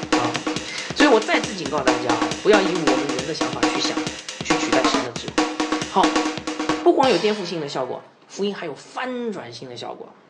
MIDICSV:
0, 0, Header, 1, 2, 480
1, 0, Start_track
1, 0, Tempo, 437956
1, 1574, Time_signature, 4, 2, 24, 8
1, 8834, End_track
2, 0, Start_track
2, 0, Title_t, "Drums"
2, 30, Note_on_c, 9, 36, 88
2, 137, Note_on_c, 9, 38, 114
2, 137, Note_on_c, 9, 51, 86
2, 140, Note_off_c, 9, 36, 0
2, 247, Note_off_c, 9, 38, 0
2, 247, Note_off_c, 9, 51, 0
2, 269, Note_on_c, 9, 38, 43
2, 376, Note_on_c, 9, 51, 67
2, 379, Note_off_c, 9, 38, 0
2, 486, Note_off_c, 9, 51, 0
2, 511, Note_on_c, 9, 38, 38
2, 617, Note_on_c, 9, 36, 104
2, 617, Note_on_c, 9, 51, 80
2, 621, Note_off_c, 9, 38, 0
2, 727, Note_off_c, 9, 36, 0
2, 727, Note_off_c, 9, 51, 0
2, 749, Note_on_c, 9, 51, 40
2, 855, Note_off_c, 9, 51, 0
2, 855, Note_on_c, 9, 51, 65
2, 964, Note_off_c, 9, 51, 0
2, 990, Note_on_c, 9, 36, 90
2, 1096, Note_on_c, 9, 38, 107
2, 1096, Note_on_c, 9, 51, 84
2, 1100, Note_off_c, 9, 36, 0
2, 1206, Note_off_c, 9, 38, 0
2, 1206, Note_off_c, 9, 51, 0
2, 1226, Note_on_c, 9, 38, 39
2, 1335, Note_on_c, 9, 51, 64
2, 1336, Note_off_c, 9, 38, 0
2, 1445, Note_off_c, 9, 51, 0
2, 1469, Note_on_c, 9, 38, 41
2, 1574, Note_on_c, 9, 51, 84
2, 1576, Note_on_c, 9, 36, 106
2, 1578, Note_off_c, 9, 38, 0
2, 1684, Note_off_c, 9, 51, 0
2, 1686, Note_off_c, 9, 36, 0
2, 1815, Note_on_c, 9, 51, 63
2, 1816, Note_on_c, 9, 36, 84
2, 1924, Note_off_c, 9, 51, 0
2, 1926, Note_off_c, 9, 36, 0
2, 1949, Note_on_c, 9, 36, 90
2, 2055, Note_on_c, 9, 38, 111
2, 2055, Note_on_c, 9, 51, 80
2, 2059, Note_off_c, 9, 36, 0
2, 2165, Note_off_c, 9, 38, 0
2, 2165, Note_off_c, 9, 51, 0
2, 2296, Note_on_c, 9, 38, 53
2, 2296, Note_on_c, 9, 51, 65
2, 2406, Note_off_c, 9, 38, 0
2, 2406, Note_off_c, 9, 51, 0
2, 2428, Note_on_c, 9, 38, 54
2, 2535, Note_on_c, 9, 51, 82
2, 2536, Note_on_c, 9, 36, 103
2, 2538, Note_off_c, 9, 38, 0
2, 2645, Note_off_c, 9, 51, 0
2, 2646, Note_off_c, 9, 36, 0
2, 2777, Note_on_c, 9, 38, 95
2, 2777, Note_on_c, 9, 51, 76
2, 2886, Note_off_c, 9, 38, 0
2, 2886, Note_off_c, 9, 51, 0
2, 2908, Note_on_c, 9, 38, 39
2, 3017, Note_off_c, 9, 38, 0
2, 3017, Note_on_c, 9, 38, 30
2, 3017, Note_on_c, 9, 51, 57
2, 3127, Note_off_c, 9, 38, 0
2, 3127, Note_off_c, 9, 51, 0
2, 3148, Note_on_c, 9, 38, 100
2, 3148, Note_on_c, 9, 51, 70
2, 3255, Note_off_c, 9, 38, 0
2, 3255, Note_on_c, 9, 38, 41
2, 3258, Note_off_c, 9, 51, 0
2, 3365, Note_off_c, 9, 38, 0
2, 3388, Note_on_c, 9, 38, 34
2, 3388, Note_on_c, 9, 51, 58
2, 3493, Note_off_c, 9, 51, 0
2, 3493, Note_on_c, 9, 51, 86
2, 3495, Note_on_c, 9, 36, 105
2, 3497, Note_off_c, 9, 38, 0
2, 3603, Note_off_c, 9, 51, 0
2, 3605, Note_off_c, 9, 36, 0
2, 3737, Note_on_c, 9, 38, 45
2, 3737, Note_on_c, 9, 51, 66
2, 3847, Note_off_c, 9, 38, 0
2, 3847, Note_off_c, 9, 51, 0
2, 3869, Note_on_c, 9, 36, 85
2, 3976, Note_on_c, 9, 38, 105
2, 3976, Note_on_c, 9, 51, 84
2, 3978, Note_off_c, 9, 36, 0
2, 4086, Note_off_c, 9, 38, 0
2, 4086, Note_off_c, 9, 51, 0
2, 4110, Note_on_c, 9, 38, 44
2, 4215, Note_off_c, 9, 38, 0
2, 4215, Note_on_c, 9, 38, 36
2, 4215, Note_on_c, 9, 51, 64
2, 4324, Note_off_c, 9, 38, 0
2, 4324, Note_off_c, 9, 51, 0
2, 4350, Note_on_c, 9, 38, 38
2, 4456, Note_on_c, 9, 36, 103
2, 4457, Note_on_c, 9, 51, 84
2, 4459, Note_off_c, 9, 38, 0
2, 4566, Note_off_c, 9, 36, 0
2, 4566, Note_off_c, 9, 51, 0
2, 4590, Note_on_c, 9, 51, 40
2, 4697, Note_off_c, 9, 51, 0
2, 4697, Note_on_c, 9, 51, 66
2, 4807, Note_off_c, 9, 51, 0
2, 4829, Note_on_c, 9, 36, 94
2, 4935, Note_on_c, 9, 38, 107
2, 4935, Note_on_c, 9, 51, 81
2, 4939, Note_off_c, 9, 36, 0
2, 5045, Note_off_c, 9, 38, 0
2, 5045, Note_off_c, 9, 51, 0
2, 5070, Note_on_c, 9, 38, 39
2, 5179, Note_off_c, 9, 38, 0
2, 5179, Note_on_c, 9, 38, 94
2, 5179, Note_on_c, 9, 51, 71
2, 5288, Note_off_c, 9, 38, 0
2, 5288, Note_off_c, 9, 51, 0
2, 5310, Note_on_c, 9, 38, 100
2, 5310, Note_on_c, 9, 51, 74
2, 5415, Note_off_c, 9, 38, 0
2, 5415, Note_off_c, 9, 51, 0
2, 5415, Note_on_c, 9, 38, 97
2, 5415, Note_on_c, 9, 51, 72
2, 5525, Note_off_c, 9, 38, 0
2, 5525, Note_off_c, 9, 51, 0
2, 5654, Note_on_c, 9, 51, 63
2, 5655, Note_on_c, 9, 36, 87
2, 5763, Note_off_c, 9, 51, 0
2, 5765, Note_off_c, 9, 36, 0
2, 5788, Note_on_c, 9, 36, 85
2, 5894, Note_on_c, 9, 38, 108
2, 5894, Note_on_c, 9, 51, 83
2, 5897, Note_off_c, 9, 36, 0
2, 6004, Note_off_c, 9, 38, 0
2, 6004, Note_off_c, 9, 51, 0
2, 6135, Note_on_c, 9, 38, 50
2, 6135, Note_on_c, 9, 51, 63
2, 6244, Note_off_c, 9, 38, 0
2, 6244, Note_off_c, 9, 51, 0
2, 6270, Note_on_c, 9, 38, 52
2, 6373, Note_on_c, 9, 51, 80
2, 6375, Note_on_c, 9, 36, 102
2, 6379, Note_off_c, 9, 38, 0
2, 6483, Note_off_c, 9, 51, 0
2, 6484, Note_off_c, 9, 36, 0
2, 6614, Note_on_c, 9, 38, 99
2, 6614, Note_on_c, 9, 51, 73
2, 6724, Note_off_c, 9, 38, 0
2, 6724, Note_off_c, 9, 51, 0
2, 6747, Note_on_c, 9, 38, 94
2, 6747, Note_on_c, 9, 51, 75
2, 6854, Note_off_c, 9, 38, 0
2, 6854, Note_off_c, 9, 51, 0
2, 6854, Note_on_c, 9, 38, 40
2, 6854, Note_on_c, 9, 51, 55
2, 6964, Note_off_c, 9, 38, 0
2, 6964, Note_off_c, 9, 51, 0
2, 6987, Note_on_c, 9, 36, 79
2, 7095, Note_on_c, 9, 38, 31
2, 7095, Note_on_c, 9, 51, 55
2, 7096, Note_off_c, 9, 36, 0
2, 7204, Note_off_c, 9, 38, 0
2, 7204, Note_off_c, 9, 51, 0
2, 7228, Note_on_c, 9, 38, 36
2, 7334, Note_off_c, 9, 38, 0
2, 7334, Note_on_c, 9, 36, 109
2, 7334, Note_on_c, 9, 38, 77
2, 7443, Note_off_c, 9, 36, 0
2, 7444, Note_off_c, 9, 38, 0
2, 7707, Note_on_c, 9, 36, 102
2, 7709, Note_on_c, 9, 49, 81
2, 7817, Note_off_c, 9, 36, 0
2, 7818, Note_off_c, 9, 49, 0
2, 8834, End_track
0, 0, End_of_file